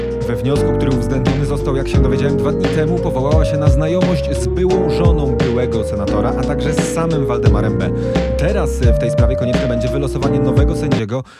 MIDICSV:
0, 0, Header, 1, 5, 480
1, 0, Start_track
1, 0, Tempo, 689655
1, 1353, Time_signature, 4, 2, 24, 8
1, 7652, End_track
2, 0, Start_track
2, 0, Title_t, "Vibraphone"
2, 0, Program_c, 0, 11
2, 0, Note_on_c, 0, 70, 84
2, 156, Note_on_c, 0, 71, 87
2, 165, Note_off_c, 0, 70, 0
2, 224, Note_off_c, 0, 71, 0
2, 310, Note_on_c, 0, 69, 87
2, 1118, Note_on_c, 0, 65, 75
2, 1139, Note_off_c, 0, 69, 0
2, 1356, Note_on_c, 0, 68, 92
2, 1362, Note_off_c, 0, 65, 0
2, 1719, Note_off_c, 0, 68, 0
2, 1754, Note_on_c, 0, 70, 90
2, 2076, Note_on_c, 0, 72, 86
2, 2087, Note_off_c, 0, 70, 0
2, 2264, Note_off_c, 0, 72, 0
2, 2292, Note_on_c, 0, 75, 78
2, 2316, Note_on_c, 0, 73, 97
2, 2320, Note_off_c, 0, 75, 0
2, 3015, Note_on_c, 0, 65, 63
2, 3019, Note_off_c, 0, 73, 0
2, 3042, Note_off_c, 0, 65, 0
2, 3044, Note_on_c, 0, 66, 78
2, 3282, Note_on_c, 0, 69, 95
2, 3286, Note_off_c, 0, 66, 0
2, 3677, Note_on_c, 0, 70, 88
2, 3681, Note_off_c, 0, 69, 0
2, 3994, Note_on_c, 0, 72, 93
2, 4008, Note_off_c, 0, 70, 0
2, 4237, Note_on_c, 0, 71, 105
2, 4241, Note_off_c, 0, 72, 0
2, 4953, Note_on_c, 0, 68, 81
2, 4976, Note_off_c, 0, 71, 0
2, 5196, Note_on_c, 0, 70, 99
2, 5200, Note_off_c, 0, 68, 0
2, 5589, Note_on_c, 0, 72, 100
2, 5598, Note_off_c, 0, 70, 0
2, 5892, Note_off_c, 0, 72, 0
2, 5920, Note_on_c, 0, 70, 100
2, 6027, Note_off_c, 0, 70, 0
2, 6165, Note_on_c, 0, 74, 110
2, 6524, Note_off_c, 0, 74, 0
2, 6554, Note_on_c, 0, 75, 103
2, 6880, Note_on_c, 0, 65, 83
2, 6887, Note_off_c, 0, 75, 0
2, 7118, Note_on_c, 0, 69, 92
2, 7123, Note_off_c, 0, 65, 0
2, 7567, Note_off_c, 0, 69, 0
2, 7598, Note_on_c, 0, 67, 92
2, 7652, Note_off_c, 0, 67, 0
2, 7652, End_track
3, 0, Start_track
3, 0, Title_t, "Grand piano"
3, 0, Program_c, 1, 0
3, 0, Note_on_c, 1, 56, 63
3, 0, Note_on_c, 1, 59, 57
3, 0, Note_on_c, 1, 63, 57
3, 0, Note_on_c, 1, 66, 58
3, 0, Note_on_c, 1, 70, 67
3, 369, Note_off_c, 1, 56, 0
3, 371, Note_off_c, 1, 59, 0
3, 374, Note_off_c, 1, 63, 0
3, 376, Note_off_c, 1, 66, 0
3, 379, Note_off_c, 1, 70, 0
3, 384, Note_on_c, 1, 55, 59
3, 392, Note_on_c, 1, 59, 55
3, 397, Note_on_c, 1, 62, 55
3, 401, Note_on_c, 1, 65, 56
3, 408, Note_on_c, 1, 69, 64
3, 1329, Note_off_c, 1, 55, 0
3, 1333, Note_off_c, 1, 59, 0
3, 1336, Note_off_c, 1, 62, 0
3, 1338, Note_off_c, 1, 65, 0
3, 1341, Note_off_c, 1, 69, 0
3, 1343, Note_on_c, 1, 54, 62
3, 1350, Note_on_c, 1, 56, 42
3, 1353, Note_on_c, 1, 61, 52
3, 1358, Note_on_c, 1, 63, 58
3, 1365, Note_on_c, 1, 68, 64
3, 1393, Note_on_c, 1, 58, 58
3, 1409, Note_off_c, 1, 56, 0
3, 3240, Note_off_c, 1, 54, 0
3, 3245, Note_off_c, 1, 61, 0
3, 3247, Note_off_c, 1, 63, 0
3, 3251, Note_off_c, 1, 68, 0
3, 3259, Note_off_c, 1, 58, 0
3, 3264, Note_on_c, 1, 53, 62
3, 3269, Note_on_c, 1, 58, 58
3, 3271, Note_on_c, 1, 62, 57
3, 3278, Note_on_c, 1, 63, 57
3, 3285, Note_on_c, 1, 67, 67
3, 4209, Note_off_c, 1, 53, 0
3, 4212, Note_off_c, 1, 58, 0
3, 4213, Note_off_c, 1, 62, 0
3, 4216, Note_off_c, 1, 63, 0
3, 4220, Note_off_c, 1, 67, 0
3, 4221, Note_on_c, 1, 51, 66
3, 4228, Note_on_c, 1, 57, 58
3, 4234, Note_on_c, 1, 59, 57
3, 4238, Note_on_c, 1, 61, 55
3, 4242, Note_on_c, 1, 66, 70
3, 5167, Note_off_c, 1, 51, 0
3, 5171, Note_off_c, 1, 57, 0
3, 5174, Note_off_c, 1, 59, 0
3, 5176, Note_off_c, 1, 61, 0
3, 5178, Note_off_c, 1, 66, 0
3, 5182, Note_on_c, 1, 50, 60
3, 5188, Note_on_c, 1, 55, 58
3, 5193, Note_on_c, 1, 58, 57
3, 5198, Note_on_c, 1, 60, 59
3, 5204, Note_on_c, 1, 64, 52
3, 5247, Note_on_c, 1, 65, 65
3, 5256, Note_off_c, 1, 64, 0
3, 7080, Note_off_c, 1, 50, 0
3, 7083, Note_off_c, 1, 55, 0
3, 7085, Note_off_c, 1, 58, 0
3, 7087, Note_off_c, 1, 60, 0
3, 7105, Note_on_c, 1, 50, 59
3, 7112, Note_off_c, 1, 65, 0
3, 7112, Note_on_c, 1, 55, 56
3, 7115, Note_on_c, 1, 58, 57
3, 7121, Note_on_c, 1, 60, 55
3, 7125, Note_on_c, 1, 61, 54
3, 7170, Note_on_c, 1, 62, 67
3, 7176, Note_off_c, 1, 61, 0
3, 7652, Note_off_c, 1, 50, 0
3, 7652, Note_off_c, 1, 55, 0
3, 7652, Note_off_c, 1, 58, 0
3, 7652, Note_off_c, 1, 60, 0
3, 7652, Note_off_c, 1, 62, 0
3, 7652, End_track
4, 0, Start_track
4, 0, Title_t, "Upright bass"
4, 0, Program_c, 2, 32
4, 0, Note_on_c, 2, 35, 95
4, 367, Note_off_c, 2, 35, 0
4, 386, Note_on_c, 2, 31, 104
4, 845, Note_off_c, 2, 31, 0
4, 870, Note_on_c, 2, 31, 92
4, 1327, Note_off_c, 2, 31, 0
4, 1353, Note_on_c, 2, 30, 88
4, 1809, Note_off_c, 2, 30, 0
4, 1830, Note_on_c, 2, 34, 88
4, 2287, Note_off_c, 2, 34, 0
4, 2315, Note_on_c, 2, 32, 92
4, 2770, Note_off_c, 2, 32, 0
4, 2793, Note_on_c, 2, 37, 90
4, 3249, Note_off_c, 2, 37, 0
4, 3266, Note_on_c, 2, 36, 98
4, 3725, Note_off_c, 2, 36, 0
4, 3750, Note_on_c, 2, 39, 80
4, 4207, Note_off_c, 2, 39, 0
4, 4230, Note_on_c, 2, 35, 92
4, 4687, Note_off_c, 2, 35, 0
4, 4706, Note_on_c, 2, 35, 86
4, 5165, Note_off_c, 2, 35, 0
4, 5189, Note_on_c, 2, 34, 106
4, 5647, Note_off_c, 2, 34, 0
4, 5667, Note_on_c, 2, 36, 93
4, 6126, Note_off_c, 2, 36, 0
4, 6153, Note_on_c, 2, 38, 85
4, 6381, Note_off_c, 2, 38, 0
4, 6394, Note_on_c, 2, 41, 84
4, 6622, Note_off_c, 2, 41, 0
4, 6628, Note_on_c, 2, 35, 93
4, 7086, Note_off_c, 2, 35, 0
4, 7109, Note_on_c, 2, 34, 97
4, 7567, Note_off_c, 2, 34, 0
4, 7594, Note_on_c, 2, 33, 90
4, 7652, Note_off_c, 2, 33, 0
4, 7652, End_track
5, 0, Start_track
5, 0, Title_t, "Drums"
5, 74, Note_on_c, 9, 82, 50
5, 144, Note_off_c, 9, 82, 0
5, 147, Note_on_c, 9, 82, 58
5, 148, Note_off_c, 9, 82, 0
5, 148, Note_on_c, 9, 64, 58
5, 148, Note_on_c, 9, 82, 39
5, 218, Note_off_c, 9, 64, 0
5, 218, Note_off_c, 9, 82, 0
5, 310, Note_on_c, 9, 82, 44
5, 379, Note_off_c, 9, 82, 0
5, 389, Note_on_c, 9, 42, 74
5, 408, Note_on_c, 9, 63, 44
5, 408, Note_on_c, 9, 82, 62
5, 458, Note_off_c, 9, 42, 0
5, 477, Note_off_c, 9, 63, 0
5, 477, Note_off_c, 9, 82, 0
5, 552, Note_on_c, 9, 82, 45
5, 622, Note_off_c, 9, 82, 0
5, 633, Note_on_c, 9, 64, 71
5, 633, Note_on_c, 9, 82, 52
5, 636, Note_off_c, 9, 82, 0
5, 636, Note_on_c, 9, 42, 50
5, 636, Note_on_c, 9, 82, 46
5, 703, Note_off_c, 9, 64, 0
5, 705, Note_off_c, 9, 42, 0
5, 705, Note_off_c, 9, 82, 0
5, 788, Note_on_c, 9, 63, 61
5, 788, Note_on_c, 9, 82, 50
5, 858, Note_off_c, 9, 63, 0
5, 858, Note_off_c, 9, 82, 0
5, 873, Note_on_c, 9, 42, 68
5, 876, Note_on_c, 9, 82, 56
5, 882, Note_on_c, 9, 38, 109
5, 943, Note_off_c, 9, 42, 0
5, 945, Note_off_c, 9, 82, 0
5, 952, Note_off_c, 9, 38, 0
5, 1031, Note_on_c, 9, 63, 58
5, 1031, Note_on_c, 9, 82, 38
5, 1101, Note_off_c, 9, 63, 0
5, 1101, Note_off_c, 9, 82, 0
5, 1108, Note_on_c, 9, 82, 53
5, 1110, Note_off_c, 9, 82, 0
5, 1110, Note_on_c, 9, 64, 57
5, 1110, Note_on_c, 9, 82, 42
5, 1180, Note_off_c, 9, 64, 0
5, 1180, Note_off_c, 9, 82, 0
5, 1255, Note_on_c, 9, 82, 43
5, 1324, Note_off_c, 9, 82, 0
5, 1343, Note_on_c, 9, 82, 62
5, 1353, Note_on_c, 9, 36, 95
5, 1354, Note_on_c, 9, 42, 88
5, 1412, Note_off_c, 9, 82, 0
5, 1423, Note_off_c, 9, 36, 0
5, 1423, Note_off_c, 9, 42, 0
5, 1499, Note_on_c, 9, 82, 42
5, 1569, Note_off_c, 9, 82, 0
5, 1589, Note_on_c, 9, 63, 47
5, 1589, Note_on_c, 9, 82, 49
5, 1593, Note_off_c, 9, 82, 0
5, 1593, Note_on_c, 9, 82, 52
5, 1658, Note_off_c, 9, 63, 0
5, 1663, Note_off_c, 9, 82, 0
5, 1739, Note_on_c, 9, 82, 43
5, 1809, Note_off_c, 9, 82, 0
5, 1836, Note_on_c, 9, 42, 64
5, 1836, Note_on_c, 9, 82, 55
5, 1841, Note_on_c, 9, 38, 110
5, 1906, Note_off_c, 9, 42, 0
5, 1906, Note_off_c, 9, 82, 0
5, 1910, Note_off_c, 9, 38, 0
5, 1995, Note_on_c, 9, 82, 49
5, 2064, Note_off_c, 9, 82, 0
5, 2064, Note_on_c, 9, 82, 60
5, 2065, Note_off_c, 9, 82, 0
5, 2065, Note_on_c, 9, 64, 56
5, 2065, Note_on_c, 9, 82, 39
5, 2134, Note_off_c, 9, 64, 0
5, 2134, Note_off_c, 9, 82, 0
5, 2221, Note_on_c, 9, 82, 42
5, 2290, Note_off_c, 9, 82, 0
5, 2306, Note_on_c, 9, 42, 79
5, 2313, Note_on_c, 9, 63, 48
5, 2313, Note_on_c, 9, 82, 67
5, 2314, Note_on_c, 9, 36, 85
5, 2375, Note_off_c, 9, 42, 0
5, 2383, Note_off_c, 9, 63, 0
5, 2383, Note_off_c, 9, 82, 0
5, 2384, Note_off_c, 9, 36, 0
5, 2466, Note_on_c, 9, 82, 46
5, 2535, Note_off_c, 9, 82, 0
5, 2545, Note_on_c, 9, 64, 70
5, 2545, Note_on_c, 9, 82, 55
5, 2552, Note_on_c, 9, 36, 98
5, 2555, Note_off_c, 9, 82, 0
5, 2555, Note_on_c, 9, 42, 47
5, 2555, Note_on_c, 9, 82, 45
5, 2615, Note_off_c, 9, 64, 0
5, 2622, Note_off_c, 9, 36, 0
5, 2625, Note_off_c, 9, 42, 0
5, 2625, Note_off_c, 9, 82, 0
5, 2700, Note_on_c, 9, 63, 64
5, 2700, Note_on_c, 9, 82, 47
5, 2770, Note_off_c, 9, 63, 0
5, 2770, Note_off_c, 9, 82, 0
5, 2786, Note_on_c, 9, 82, 57
5, 2792, Note_on_c, 9, 42, 66
5, 2800, Note_on_c, 9, 38, 107
5, 2856, Note_off_c, 9, 82, 0
5, 2861, Note_off_c, 9, 42, 0
5, 2870, Note_off_c, 9, 38, 0
5, 2945, Note_on_c, 9, 63, 55
5, 2945, Note_on_c, 9, 82, 40
5, 3014, Note_off_c, 9, 63, 0
5, 3014, Note_off_c, 9, 82, 0
5, 3027, Note_on_c, 9, 42, 56
5, 3027, Note_on_c, 9, 82, 53
5, 3030, Note_off_c, 9, 82, 0
5, 3030, Note_on_c, 9, 64, 56
5, 3030, Note_on_c, 9, 82, 42
5, 3097, Note_off_c, 9, 42, 0
5, 3099, Note_off_c, 9, 64, 0
5, 3099, Note_off_c, 9, 82, 0
5, 3173, Note_on_c, 9, 82, 42
5, 3243, Note_off_c, 9, 82, 0
5, 3261, Note_on_c, 9, 82, 64
5, 3274, Note_on_c, 9, 42, 91
5, 3331, Note_off_c, 9, 82, 0
5, 3343, Note_off_c, 9, 42, 0
5, 3423, Note_on_c, 9, 82, 41
5, 3493, Note_off_c, 9, 82, 0
5, 3510, Note_on_c, 9, 63, 47
5, 3510, Note_on_c, 9, 82, 48
5, 3511, Note_off_c, 9, 82, 0
5, 3511, Note_on_c, 9, 82, 50
5, 3515, Note_on_c, 9, 36, 89
5, 3580, Note_off_c, 9, 63, 0
5, 3580, Note_off_c, 9, 82, 0
5, 3584, Note_off_c, 9, 36, 0
5, 3657, Note_on_c, 9, 82, 45
5, 3727, Note_off_c, 9, 82, 0
5, 3756, Note_on_c, 9, 42, 63
5, 3756, Note_on_c, 9, 82, 59
5, 3760, Note_on_c, 9, 38, 105
5, 3825, Note_off_c, 9, 42, 0
5, 3826, Note_off_c, 9, 82, 0
5, 3830, Note_off_c, 9, 38, 0
5, 3911, Note_on_c, 9, 82, 50
5, 3980, Note_off_c, 9, 82, 0
5, 3985, Note_on_c, 9, 82, 59
5, 3990, Note_off_c, 9, 82, 0
5, 3990, Note_on_c, 9, 64, 58
5, 3990, Note_on_c, 9, 82, 41
5, 4059, Note_off_c, 9, 64, 0
5, 4059, Note_off_c, 9, 82, 0
5, 4147, Note_on_c, 9, 82, 43
5, 4216, Note_off_c, 9, 82, 0
5, 4228, Note_on_c, 9, 42, 78
5, 4244, Note_on_c, 9, 63, 45
5, 4244, Note_on_c, 9, 82, 63
5, 4297, Note_off_c, 9, 42, 0
5, 4313, Note_off_c, 9, 63, 0
5, 4313, Note_off_c, 9, 82, 0
5, 4393, Note_on_c, 9, 82, 48
5, 4462, Note_off_c, 9, 82, 0
5, 4474, Note_on_c, 9, 42, 50
5, 4474, Note_on_c, 9, 82, 49
5, 4475, Note_off_c, 9, 82, 0
5, 4475, Note_on_c, 9, 64, 72
5, 4475, Note_on_c, 9, 82, 53
5, 4543, Note_off_c, 9, 42, 0
5, 4544, Note_off_c, 9, 64, 0
5, 4544, Note_off_c, 9, 82, 0
5, 4630, Note_on_c, 9, 63, 65
5, 4630, Note_on_c, 9, 82, 46
5, 4633, Note_on_c, 9, 38, 31
5, 4699, Note_off_c, 9, 63, 0
5, 4699, Note_off_c, 9, 82, 0
5, 4703, Note_off_c, 9, 38, 0
5, 4713, Note_on_c, 9, 42, 67
5, 4720, Note_on_c, 9, 82, 54
5, 4722, Note_on_c, 9, 38, 112
5, 4783, Note_off_c, 9, 42, 0
5, 4789, Note_off_c, 9, 82, 0
5, 4791, Note_off_c, 9, 38, 0
5, 4873, Note_on_c, 9, 63, 56
5, 4873, Note_on_c, 9, 82, 40
5, 4943, Note_off_c, 9, 63, 0
5, 4943, Note_off_c, 9, 82, 0
5, 4945, Note_on_c, 9, 42, 54
5, 4945, Note_on_c, 9, 82, 54
5, 4956, Note_off_c, 9, 82, 0
5, 4956, Note_on_c, 9, 64, 60
5, 4956, Note_on_c, 9, 82, 40
5, 5014, Note_off_c, 9, 42, 0
5, 5026, Note_off_c, 9, 64, 0
5, 5026, Note_off_c, 9, 82, 0
5, 5104, Note_on_c, 9, 82, 47
5, 5173, Note_off_c, 9, 82, 0
5, 5190, Note_on_c, 9, 42, 90
5, 5191, Note_on_c, 9, 36, 107
5, 5191, Note_on_c, 9, 82, 64
5, 5260, Note_off_c, 9, 36, 0
5, 5260, Note_off_c, 9, 42, 0
5, 5261, Note_off_c, 9, 82, 0
5, 5345, Note_on_c, 9, 82, 42
5, 5414, Note_off_c, 9, 82, 0
5, 5428, Note_on_c, 9, 82, 50
5, 5435, Note_off_c, 9, 82, 0
5, 5435, Note_on_c, 9, 63, 47
5, 5435, Note_on_c, 9, 82, 47
5, 5505, Note_off_c, 9, 63, 0
5, 5505, Note_off_c, 9, 82, 0
5, 5583, Note_on_c, 9, 82, 45
5, 5652, Note_off_c, 9, 82, 0
5, 5673, Note_on_c, 9, 42, 61
5, 5674, Note_on_c, 9, 82, 58
5, 5678, Note_on_c, 9, 38, 111
5, 5743, Note_off_c, 9, 42, 0
5, 5743, Note_off_c, 9, 82, 0
5, 5747, Note_off_c, 9, 38, 0
5, 5838, Note_on_c, 9, 82, 50
5, 5904, Note_off_c, 9, 82, 0
5, 5904, Note_on_c, 9, 82, 59
5, 5913, Note_off_c, 9, 82, 0
5, 5913, Note_on_c, 9, 64, 60
5, 5913, Note_on_c, 9, 82, 39
5, 5982, Note_off_c, 9, 64, 0
5, 5982, Note_off_c, 9, 82, 0
5, 6068, Note_on_c, 9, 82, 45
5, 6138, Note_off_c, 9, 82, 0
5, 6143, Note_on_c, 9, 42, 77
5, 6153, Note_on_c, 9, 36, 80
5, 6163, Note_on_c, 9, 63, 47
5, 6163, Note_on_c, 9, 82, 64
5, 6213, Note_off_c, 9, 42, 0
5, 6222, Note_off_c, 9, 36, 0
5, 6233, Note_off_c, 9, 63, 0
5, 6233, Note_off_c, 9, 82, 0
5, 6311, Note_on_c, 9, 82, 47
5, 6380, Note_off_c, 9, 82, 0
5, 6392, Note_on_c, 9, 36, 94
5, 6392, Note_on_c, 9, 42, 49
5, 6392, Note_on_c, 9, 82, 47
5, 6394, Note_off_c, 9, 82, 0
5, 6394, Note_on_c, 9, 64, 74
5, 6394, Note_on_c, 9, 82, 53
5, 6461, Note_off_c, 9, 36, 0
5, 6461, Note_off_c, 9, 42, 0
5, 6464, Note_off_c, 9, 64, 0
5, 6464, Note_off_c, 9, 82, 0
5, 6551, Note_on_c, 9, 63, 64
5, 6551, Note_on_c, 9, 82, 45
5, 6620, Note_off_c, 9, 63, 0
5, 6620, Note_off_c, 9, 82, 0
5, 6634, Note_on_c, 9, 42, 63
5, 6642, Note_on_c, 9, 38, 116
5, 6643, Note_on_c, 9, 82, 56
5, 6703, Note_off_c, 9, 42, 0
5, 6712, Note_off_c, 9, 38, 0
5, 6712, Note_off_c, 9, 82, 0
5, 6796, Note_on_c, 9, 63, 55
5, 6796, Note_on_c, 9, 82, 38
5, 6865, Note_off_c, 9, 63, 0
5, 6865, Note_off_c, 9, 82, 0
5, 6868, Note_on_c, 9, 42, 56
5, 6868, Note_on_c, 9, 82, 51
5, 6879, Note_off_c, 9, 82, 0
5, 6879, Note_on_c, 9, 64, 59
5, 6879, Note_on_c, 9, 82, 39
5, 6938, Note_off_c, 9, 42, 0
5, 6949, Note_off_c, 9, 64, 0
5, 6949, Note_off_c, 9, 82, 0
5, 7028, Note_on_c, 9, 82, 46
5, 7098, Note_off_c, 9, 82, 0
5, 7113, Note_on_c, 9, 82, 60
5, 7116, Note_on_c, 9, 42, 91
5, 7183, Note_off_c, 9, 82, 0
5, 7186, Note_off_c, 9, 42, 0
5, 7265, Note_on_c, 9, 82, 41
5, 7334, Note_off_c, 9, 82, 0
5, 7352, Note_on_c, 9, 82, 50
5, 7356, Note_on_c, 9, 36, 87
5, 7359, Note_off_c, 9, 82, 0
5, 7359, Note_on_c, 9, 63, 49
5, 7359, Note_on_c, 9, 82, 49
5, 7425, Note_off_c, 9, 36, 0
5, 7429, Note_off_c, 9, 63, 0
5, 7429, Note_off_c, 9, 82, 0
5, 7505, Note_on_c, 9, 82, 44
5, 7575, Note_off_c, 9, 82, 0
5, 7596, Note_on_c, 9, 42, 65
5, 7600, Note_on_c, 9, 82, 59
5, 7601, Note_on_c, 9, 38, 107
5, 7652, Note_off_c, 9, 38, 0
5, 7652, Note_off_c, 9, 42, 0
5, 7652, Note_off_c, 9, 82, 0
5, 7652, End_track
0, 0, End_of_file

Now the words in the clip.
We wniosku, który uwzględniony został, jak się dowiedziałem, dwa dni temu, powołała się na znajomość z byłą żoną byłego senatora, a także z samym Waldemarem B. Teraz w tej sprawie konieczne będzie wylosowanie nowego sędziego,